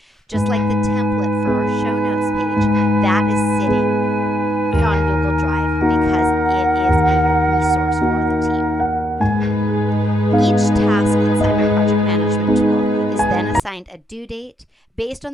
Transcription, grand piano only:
0.34 G#2
1.46 B3 D#4 G#4
2.56 G#2
3.67 B3 D#4 G#4
4.73 D#2
5.81 A#3 D#4 F#4
6.89 D#2
8.01 A#3 D#4 F#4
8.80 F#5
9.20 G#2 G#5
10.32 B3 D#4 G#4 F5
11.40 G#2 D#5
12.47 B3 D#4 G#4
13.19 G#5
13.55 A#5

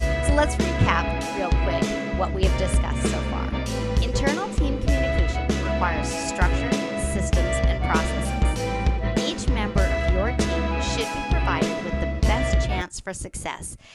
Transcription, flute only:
Already playing: E5
0.46 F#5
0.59 E5
0.91 G#5
1.22 G#5
1.68 E5
4.87 E5
5.34 F#5
5.50 E5
5.81 G#5
6.12 G#5
6.58 E5
7.33 E5
7.81 F#5
7.97 E5
8.25 G5
8.57 G5
9.00 E5
9.76 E5
10.26 F#5
10.39 E5
10.70 G#5
11.01 G#5
11.48 E5
12.23 E5
12.69 F#5

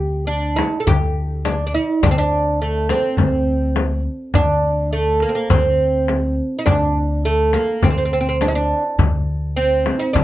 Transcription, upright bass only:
Already playing: D2
0.87 D2
2.03 D2
3.18 D2
4.34 D2
5.51 D2
6.67 D2
7.83 D2
8.98 D2
10.15 D2

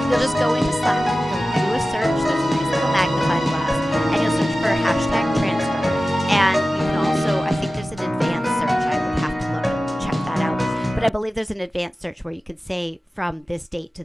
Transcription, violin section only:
0.14 B4 B5
1.32 A#4 A#5
2.03 B4 B5
3.94 A#4 A#5
5.13 G#4 G#5
5.84 A#4 A#5
6.80 G4 G5

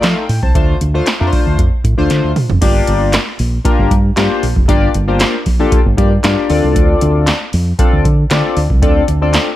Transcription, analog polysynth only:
Already playing: A3 D#4 F4
0.03 A4 F5
0.17 G5
0.43 C5 A5
0.55 A3 D4 F4 C5
0.94 A3 D4 F4 C5
1.20 A3 D4 F4 A#4
1.27 C5
1.98 A3 D4 F4 C5
2.61 A#3 D4 F4 G4 D5
3.65 A#3 D4 F4 G4 A#4
4.16 A#3 D4 F4 G4 C5
4.68 A#3 D4 F4 G4 D5
5.08 A#3 D4 F4 G4 C5
5.59 A#3 D4 F4 G4 A4
5.97 A#3 D4 F4 G4 D5
6.24 A#3 D4 F4 G4 D5
6.49 C4 D4 F4 A4 D5
7.79 C4 D4 F4 A4 D5
8.30 C4 D4 F4 A4 D5
8.82 C4 D4 F4 A4 D5
9.22 C4 D4 F4 A4 D5

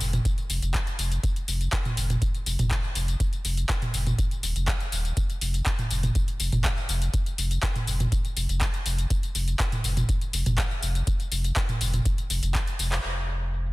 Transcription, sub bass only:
0.00 F1
0.50 F1
0.62 F1
0.99 F1
1.48 F1
1.97 F1
2.46 F1
2.59 F1
2.96 F1
3.45 F1
3.94 F1
4.43 D#1
4.56 F1
4.92 D#1
5.41 F1
5.91 F1
6.40 F1
6.53 F1
6.89 F1
7.38 F1
7.87 F1
8.37 F1
8.49 F1
8.86 F1
9.35 F1
9.84 F1
10.34 F1
10.46 F1
10.83 F1
11.32 F1
11.81 F1
12.30 F1
12.43 F1
12.79 F1
13.04 F1

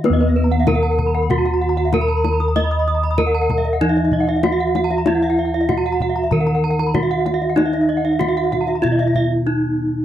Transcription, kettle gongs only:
Already playing: D#3
0.05 B4
0.10 D#2
0.68 E4
1.94 E4
2.56 D#5
3.19 E4
3.81 E3
4.44 E4
5.07 E4
6.33 D#3
6.95 E4
7.58 D#4
8.84 B2
9.47 E4

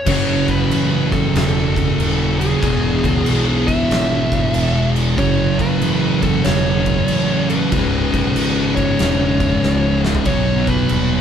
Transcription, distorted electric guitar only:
0.06 F#2 C#3 F#3
2.61 E2 B2 E3
5.18 F#2 C#3 F#3
7.72 C#2 G#2 C#3
10.27 B2 F#3 B3

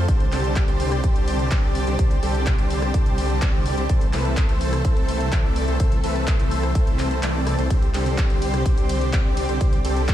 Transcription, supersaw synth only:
0.08 D3 G3 C4 G4 C5
0.32 D3 G3 C4 G4 A4
0.68 D3 G3 C4 G4 C5
1.04 D3 G3 C4 G4 C5
1.51 D3 G3 C4 G4 D5
1.87 D3 G3 C4 G4 C5
1.99 D3 G3 C4 G4 C5
2.23 D3 G3 C4 G4 A4
2.58 D3 G3 C4 G4 C5
2.94 D3 G3 C4 G4 C5
3.42 D3 G3 C4 G4 D5
3.77 D3 G3 C4 G4 C5
3.89 E3 A3 C4 A4 C5
4.13 E3 A3 C4 A4 B4
4.49 E3 A3 C4 A4 C5
4.85 E3 A3 C4 A4 C5
5.32 E3 A3 C4 A4 D5
5.68 E3 A3 C4 A4 C5
5.80 E3 A3 C4 A4 C5
6.04 E3 A3 C4 A4 B4
6.39 E3 A3 C4 A4 C5
6.75 E3 A3 C4 A4 C5
7.23 E3 A3 C4 A4 D5
7.58 E3 A3 C4 A4 C5
7.71 D3 G3 C4 G4 C5
7.94 D3 G3 C4 G4 A4
8.30 D3 G3 C4 G4 C5
8.66 D3 G3 C4 G4 C5
9.13 D3 G3 C4 G4 D5
9.49 D3 G3 C4 G4 C5
9.61 D3 G3 C4 G4 C5
9.85 D3 G3 C4 G4 A4

